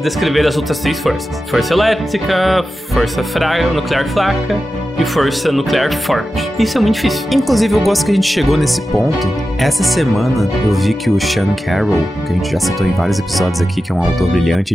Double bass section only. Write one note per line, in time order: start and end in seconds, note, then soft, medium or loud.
0.14 0.22 D2 soft
0.37 0.45 D2 soft
0.60 0.68 D2 soft
0.83 0.91 D2 soft
1.07 1.15 D2 soft
1.31 1.39 D2 soft
1.53 1.61 D2 soft
1.76 1.84 D2 soft
1.99 2.07 D2 soft
2.22 2.30 D2 soft
2.45 2.53 D2 soft
2.90 2.98 B1 soft
3.13 3.21 B1 soft
3.36 3.44 B1 soft
3.59 3.67 B1 medium
3.82 3.90 B1 soft
4.05 4.13 B1 soft
4.28 4.36 B1 medium
4.51 4.59 B1 soft
4.73 4.81 B1 soft
4.97 5.05 B1 medium
5.19 5.27 B1 soft
5.66 5.74 D2 medium
5.89 5.97 D2 soft
6.12 6.20 D2 soft
6.35 6.43 D2 medium
6.58 6.66 D2 soft
6.81 6.89 D2 soft
7.03 7.11 D2 medium
7.27 7.35 D2 soft
7.49 7.57 D2 soft
7.73 7.81 D2 medium
7.96 8.04 D2 soft
8.43 8.51 B1 medium
8.66 8.74 B1 soft
8.89 8.97 B1 soft
9.12 9.20 B1 medium
9.36 9.44 B1 soft
9.59 9.67 B1 soft
9.82 9.90 B1 medium
10.05 10.13 B1 soft
10.29 10.37 B1 soft
10.52 10.60 B1 medium
10.76 10.84 B1 soft
11.22 11.30 D2 soft
11.45 11.53 D2 soft
11.69 11.77 D2 soft
11.92 12.00 D2 medium
12.15 12.23 D2 soft
12.39 12.47 D2 soft
12.62 12.70 F#1 soft
12.86 12.94 F#1 soft
13.10 13.18 F#1 soft
13.33 13.41 F#1 soft
13.58 13.66 F#1 soft
14.05 14.13 B1 soft
14.29 14.37 B1 soft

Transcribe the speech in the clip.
descrever as outras três forças: força elétrica, força fraca, nuclear fraca e força nuclear forte. Isso é muito difícil. Inclusive, eu gosto que a gente chegou nesse ponto. Essa semana eu vi que o Sean Carroll, que a gente já citou em vários episódios aqui, que é um autor brilhante